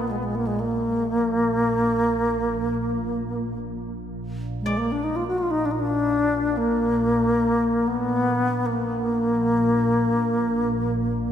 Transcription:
Already playing: ambient pad A#1
0.07 alto flute G#3 A#3
0.19 alto flute A#3
0.24 alto flute G#3
0.35 alto flute A#3
0.47 alto flute G#3
0.60 alto flute A#3
4.20 ambient pad A#1
4.61 alto flute G#3
4.66 guzheng D5
4.78 alto flute A#3
4.92 alto flute D4
5.04 alto flute D#4
5.16 alto flute F4
5.27 alto flute F#4
5.38 alto flute F4
5.51 alto flute D#4
5.65 alto flute D4
5.71 alto flute D#4
5.79 alto flute D4
6.57 alto flute A#3
7.87 alto flute B3
8.66 alto flute A#3

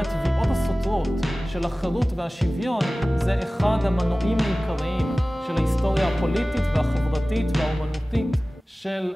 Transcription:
Already playing: fm bass F1
0.04 tenor saxophone E4, closed hi-hat
0.25 fm bass C2, closed hi-hat
0.43 fm bass F1, fm electric piano F3 A3 C4 E4 G4, kick, closed hi-hat
0.65 closed hi-hat
0.83 closed hi-hat
1.03 fm electric piano F3 A3 C4 E4 G4, closed hi-hat
1.23 snare, closed hi-hat
1.63 closed hi-hat
1.82 fm electric piano F3 A3 C4 E4 G4, closed hi-hat
2.02 kick, closed hi-hat
2.41 fm electric piano F3 A3 C4 E4 A4, kick, closed hi-hat
2.62 closed hi-hat
2.80 tenor saxophone A#3, snare, closed hi-hat
3.01 fm bass C2, fm electric piano F3 A3 C4 E4 G4, closed hi-hat
3.21 fm bass A#1, closed hi-hat
3.42 closed hi-hat
3.59 fm bass A#1, fm electric piano F3 A#3 C4 D4 A4, tenor saxophone G3, kick, closed hi-hat
3.81 closed hi-hat
3.99 tenor saxophone A3, closed hi-hat
4.19 fm electric piano F3 A#3 C4 D4 A4, closed hi-hat
4.39 snare, closed hi-hat
4.78 tenor saxophone C4, closed hi-hat
4.99 fm electric piano F3 A#3 C4 D4 A4, kick, closed hi-hat
5.18 tenor saxophone C4, kick, closed hi-hat
5.56 fm bass A#1, fm electric piano F3 A#3 C4 D4 A#4, closed hi-hat
5.78 closed hi-hat
5.96 tenor saxophone D4, snare, closed hi-hat
6.17 fm electric piano F3 A#3 C4 D4 G4, closed hi-hat
6.36 tenor saxophone D4, closed hi-hat
6.57 fm bass F1, closed hi-hat
6.75 fm bass A#1, fm electric piano F3 A#3 C4 D4 A4, kick, closed hi-hat
6.97 closed hi-hat
7.15 closed hi-hat
7.35 fm electric piano F3 A#3 C4 D4 A4, closed hi-hat
7.55 snare, closed hi-hat
7.94 closed hi-hat
8.14 fm electric piano F3 A#3 C4 D4 A4, kick, closed hi-hat
8.33 kick, closed hi-hat

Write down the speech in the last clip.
התביעות הסותרות של החירות והשוויון זה אחד המנועים העיקריים של ההיסטוריה הפוליטית והחברתית והאומנותית של